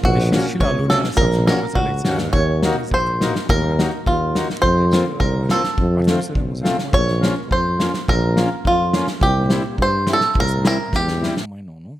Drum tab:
SD |--o---oo|-oo---oo|--o---oo|--o---oo|
BD |o---o---|o---o---|o---o---|o---o---|

SD |--o---oo|--o---oo|-oo---oo|--o---oo|
BD |o---o---|o---o---|o---o---|o---o---|

SD |--o---oo|--o-oooo|
BD |o---o---|o---o---|